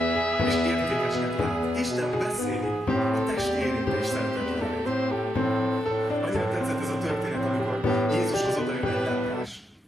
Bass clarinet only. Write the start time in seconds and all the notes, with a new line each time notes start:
Already playing: E2
0.40 E2
0.89 B2
1.40 E2
1.88 B2
2.38 G#2
2.88 A2
3.37 E2
3.87 A2
4.37 E2
4.86 A2
5.36 A2
5.86 A2
6.35 A2
6.85 A2
7.34 A2
7.84 A2
8.34 B2
8.84 A2
9.33 B2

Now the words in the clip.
És értékesnek lát. Isten beszéli a testi érintés szeretet nyelvét. Annyira tetszett ez a történet, amikor Jézushoz odajön egy leprás.